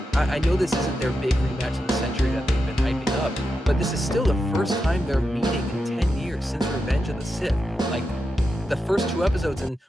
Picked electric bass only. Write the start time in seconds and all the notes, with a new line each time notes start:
0.14 C2
0.43 C2
0.72 C2
1.02 C2
1.31 C2
1.60 C2
1.90 C2
2.19 C3
2.49 C2
2.78 C3
3.08 C2
3.37 C2
3.66 C2
3.95 C2
4.25 G2
4.84 C2
5.14 A#2
5.43 C2
5.72 A#2
6.02 C2
6.31 C2
6.61 G1
6.91 A1
7.19 A1
7.50 A1
7.80 E2
8.09 C2
8.38 A1
8.68 A1
8.97 E2
9.27 F1
9.56 F1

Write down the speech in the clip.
I, I know this isn't their big rematch of the century that they've been hyping up, but this is still the first time they're meeting in 10 years since Revenge of the Sith. Like the first two episodes and